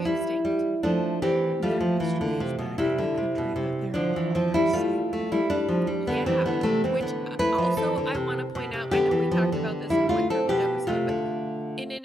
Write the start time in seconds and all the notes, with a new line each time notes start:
0.05 G3 E4
0.45 G3
0.83 F3 A3 D4
1.22 E3 C4 G4
1.63 G3 A3 F4
1.81 F3
2.00 E3
2.21 D3
2.40 C3
2.59 B2
2.78 C3 G3 E4
2.98 D3
3.18 C3
3.38 B2
3.56 C3
3.94 D3 F3 D4
4.16 E3
4.35 F3 C4
4.54 G3 E4
4.73 G3 A3 F4
5.13 A3
5.32 G3 E4
5.50 G3 D4
5.68 F3
5.87 G3
6.07 D3 B3
6.26 E3 C4
6.46 D3 B3
6.63 C3 A3
6.84 E3 C4
7.01 D3 B3
7.39 A3 E4 B4
7.58 F3
7.77 E3 C4 A4
7.98 D3
8.15 C3
8.55 B2
8.73 C3
8.91 D3 B3 G4
9.11 E3
9.31 F3
9.52 D3
9.90 G3 E4
10.09 A3 F4
10.30 C4 A4
10.49 B2 B3 G4
10.87 C3 A3 F4
11.09 D3